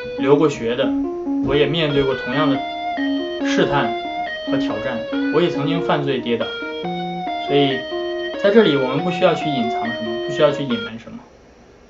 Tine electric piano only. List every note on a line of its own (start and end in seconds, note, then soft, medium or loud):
0.18 0.36 C#4 medium
0.40 0.75 D#4 medium
0.83 1.00 C#4 medium
1.04 1.22 F4 medium
1.26 1.43 C#4 medium
1.47 1.82 F4 medium
1.90 2.08 D#4 medium
2.33 2.51 C#4 medium
2.55 2.90 D#4 medium
2.97 3.15 C#4 medium
3.19 3.36 F4 medium
3.40 3.58 C#4 medium
3.61 3.97 F4 medium
4.05 4.22 D#4 medium
4.47 4.65 C#4 medium
4.69 5.04 D#4 medium
5.12 5.30 C#4 medium
5.33 5.51 F4 medium
5.55 5.72 C#4 medium
5.76 6.11 F4 medium
6.19 6.37 D#4 medium
6.62 6.80 D#4 medium
6.83 7.19 F3 medium
7.27 7.44 D#4 medium
7.48 7.66 F#4 medium
7.69 7.87 D#4 medium
7.91 8.26 F4 medium
8.34 8.51 D#4 medium
8.77 8.95 D#4 medium
8.99 9.34 F3 medium
9.41 9.59 D#4 medium
9.63 9.81 F#4 medium
9.85 10.02 D#4 medium
10.06 10.41 F4 medium
10.49 10.66 D#4 medium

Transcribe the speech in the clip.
留过学的，我也面对过同样的试探和挑战，我也曾经犯罪跌倒。所以，在这里我们不需要去隐藏什么，不需要去隐瞒什么。